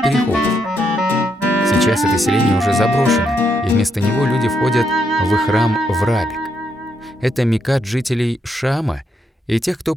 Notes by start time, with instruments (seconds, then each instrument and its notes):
0.02 clarinet A#3
0.12 steel-string acoustic guitar F#2 C3 F#3 A3 D4 F#4, clarinet B3
0.31 steel-string acoustic guitar F#3 A3 D4 F#4, clarinet A3
0.43 steel-string acoustic guitar F#2 C3 F#3 A3 D4 F#4
0.65 clarinet F#3
0.76 steel-string acoustic guitar F#2 C3 F#3 A3 D4 F#4, clarinet E3
0.97 clarinet F#3
1.09 steel-string acoustic guitar F#2 C3 F#3 A3 D4 F#4
1.41 steel-string acoustic guitar G2 D3 F3 B3 D4 G4, clarinet G3
1.61 steel-string acoustic guitar F3 B3 D4 G4
1.74 steel-string acoustic guitar G2 D3 F3 B3 D4 G4
1.96 clarinet D4
2.05 steel-string acoustic guitar G2 D3 F3 B3 D4 G4, clarinet D4
2.26 clarinet C4
2.39 steel-string acoustic guitar G2 D3 F3 B3 D4 G4
2.60 clarinet A#3
2.72 steel-string acoustic guitar C3 G3 A#3 D#4 G4
2.92 steel-string acoustic guitar A#3 D#4 G4
3.05 steel-string acoustic guitar C3 G3 A#3 D#4 G4, clarinet G3
3.25 clarinet A#3
3.37 steel-string acoustic guitar C3 G3 A#3 D#4 G4
3.69 steel-string acoustic guitar C3 G3 A#3 D#4 G4
4.01 steel-string acoustic guitar C3 G3 A#3 D#4 G4, clarinet D#4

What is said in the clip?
переходов. Сейчас это селение уже заброшено, и вместо него люди входят в храм в Рабик. Это микат жителей Шама и тех, кто